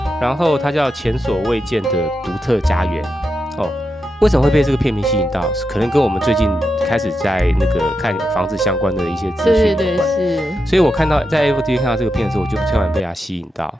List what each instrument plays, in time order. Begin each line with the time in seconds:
0.04 upright bass D#2, cuban tres D#4
0.45 cuban tres C#4
0.85 cuban tres G#4
1.04 upright bass A#1
1.25 cuban tres C#4
1.43 upright bass A#1, cuban tres G#4
1.63 upright bass G#1
1.84 cuban tres C4
2.24 cuban tres G4
2.63 upright bass D#2, cuban tres D#4
3.04 cuban tres G4
3.22 upright bass D#2, cuban tres D#4
3.63 cuban tres C#4
4.03 cuban tres G#4
4.22 upright bass A#1
4.43 cuban tres C#4
4.63 cuban tres G#4
4.82 upright bass G#1
5.03 cuban tres C4
5.42 cuban tres C5
5.81 upright bass D#2, cuban tres G4
6.21 cuban tres D#4
6.40 upright bass D#2
6.61 cuban tres C#5
6.81 cuban tres C#4
7.21 cuban tres G#4
7.39 upright bass A#1
7.60 cuban tres C#5
7.79 upright bass A#1, cuban tres A#4
7.98 upright bass G#1
8.20 cuban tres D#4
8.59 cuban tres C5
8.97 upright bass D#2, cuban tres G4
9.39 cuban tres D#4
9.57 upright bass D#2
9.78 cuban tres C#5
9.98 cuban tres C#4
10.38 cuban tres G#4
10.56 upright bass A#1
10.77 cuban tres C#5
10.97 upright bass A#1, cuban tres A#4
11.16 upright bass G#1
11.37 cuban tres D#4
11.76 cuban tres C5
12.15 upright bass C2, cuban tres G4
12.56 cuban tres D#4
12.74 upright bass D#2
12.95 cuban tres C#5